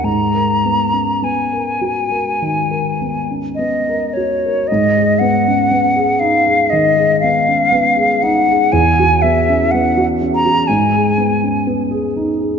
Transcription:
<<
  \new Staff \with { instrumentName = "Flute" } { \time 4/4 \key gis \minor \tempo 4 = 59 ais''4 gis''2 dis''8 cis''8 | dis''8 fis''4 eis''8 dis''8 eis''4 fis''8 | gis''8 e''8 \tuplet 3/2 { fis''4 ais''8 } gis''4 r4 | }
  \new Staff \with { instrumentName = "Grand piano" } { \time 4/4 \key gis \minor gis,16 ais'16 b16 cis'16 b16 ais'16 fis'16 ais'16 dis16 ais'16 b16 cis'16 b16 ais'16 fis'16 ais'16 | gis,16 gis'16 b16 cis'16 b16 gis'16 dis'16 gis'16 dis16 gis'16 b16 cis'16 b16 gis'16 dis'16 gis'16 | e,16 fis'16 b16 cis'16 b16 fis'16 cis'16 fis'16 gis,16 gis'16 b16 cis'16 b16 gis'16 dis'16 gis'16 | }
>>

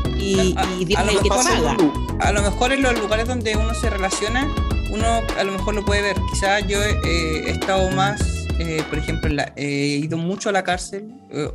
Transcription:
<<
  \new Staff \with { instrumentName = "Lead electric guitar" } { \time 4/4 \key cis \minor \tempo 4 = 103 e''8 cis''8 cis''8 b'2 r8 | a'8 cis''4 r8 dis''8 cis''4. | e''8 cis''8 cis''8 b'4. e''8 dis''8~ | dis''8 fis''8 gis''4 e''4 fis''4 | }
  \new Staff \with { instrumentName = "Tine electric piano" } { \time 4/4 \key cis \minor <b dis' e' fis'>2~ <b dis' e' fis'>8 <b dis' e' fis'>4 <a cis' e' gis'>8~ | <a cis' e' gis'>2.~ <a cis' e' gis'>8 <a cis' e' gis'>8~ | <a cis' e' gis'>2.~ <a cis' e' gis'>8 <a cis' e' a'>8 | <b cis' e' fis'>1 | }
  \new Staff \with { instrumentName = "FM bass" } { \clef bass \time 4/4 \key cis \minor cis,8 cis,8. r16 b,,8 r8 gis,,8 r16 b,,16 fis,,16 e,,16 | fis,,8. gis,,16 r16 fis,,16 fis,8 b,,8 a,,8 r16 gis,,16 fis,,16 e,,16 | fis,,8 fis,,8. r16 fis,,8 fis,16 r16 fis,16 b,,16 r16 gis,,16 a,,16 b,,16 | cis,8. e,16 r16 cis,16 cis8 e,8 cis,8 r16 b,,16 a,,16 b,,16 | }
  \new DrumStaff \with { instrumentName = "Drums" } \drummode { \time 4/4 <hh bd>16 hh16 <hh bd>16 hh16 <hc hh sn>16 hh16 hh16 hh16 <hh bd>16 hh16 hh16 hh16 <hc hh sn>16 hh16 hh16 <hh bd>16 | <hh bd>16 hh16 hh16 hh16 <hc hh sn>16 hh16 hh16 hh16 <hh bd>16 hh16 <hh bd>16 hh16 <hc hh sn>16 hh16 hh16 <hh bd>16 | <hh bd>16 hh16 <hh bd>16 hh16 <hc hh sn>16 hh16 hh16 hh16 <hh bd>16 hh16 <hh bd>16 hh16 <hh sn>16 <hh tommh>16 <hho toml>16 <hh tomfh>16 | <hh bd>16 hh16 hh16 hh16 <hc hh sn>16 hh16 hh16 hh16 <hh bd>16 hh16 <hh bd>16 hh16 <hc hh sn>16 hh16 hh16 <hh bd>16 | }
>>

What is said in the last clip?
y, Dios es el que paga. A lo mejor en los lugares donde uno se relaciona, uno a lo mejor lo puede ver. Quizás yo he estado más, eh, por ejemplo, he ido mucho a la cárcel eh,